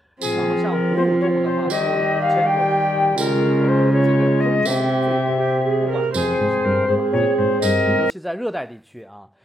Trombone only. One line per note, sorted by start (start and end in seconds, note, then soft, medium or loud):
0.20 0.91 C4 medium
0.95 1.71 C4 medium
1.69 2.43 G3 medium
2.44 3.16 G3 medium
3.19 3.88 G#3 medium
3.91 4.68 G#3 medium
4.66 5.90 C4 medium
6.14 6.85 C4 medium
6.88 7.61 C4 medium
7.62 8.10 C4 medium